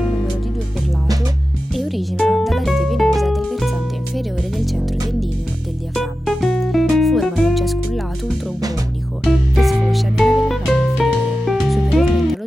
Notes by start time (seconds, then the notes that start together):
Already playing: G#1 F4
0.30 closed hi-hat
0.61 open hi-hat
0.76 C#2, open hi-hat
1.09 snare
1.25 cross-stick, closed hi-hat
1.54 C#3, open hi-hat
1.71 F#2, open hi-hat
2.19 A4, closed hi-hat
2.49 E2 B4
2.64 C#2 C#5, open hi-hat
3.00 A4
3.13 G#4, cross-stick, closed hi-hat
3.43 muted upright bass stroke, open hi-hat
3.59 B1 B4, open hi-hat
4.06 closed hi-hat
4.38 kick, open hi-hat
4.53 F#1, open hi-hat
5.00 cross-stick, closed hi-hat
5.32 open hi-hat
5.47 E1, open hi-hat
5.95 B4, closed hi-hat
6.26 G#4, open hi-hat
6.41 B1 F#4, open hi-hat
6.74 E4
6.89 D#4, cross-stick, closed hi-hat
7.19 F#4, muted upright bass stroke, open hi-hat
7.36 G1 F4, open hi-hat
7.83 closed hi-hat
8.14 open hi-hat
8.30 D2, open hi-hat
8.62 snare
8.76 B1, cross-stick, closed hi-hat
9.24 C2 E4, ride
9.56 G4, kick, crash
9.71 A1, hi-hat pedal
10.18 G1 A4, ride
10.51 B4
10.65 C2 C5, hi-hat pedal, ride
10.97 A#4, ride
11.13 A#1, ride
11.47 G4
11.60 C#2, hi-hat pedal, ride
11.91 F4, ride
12.07 D#2, ride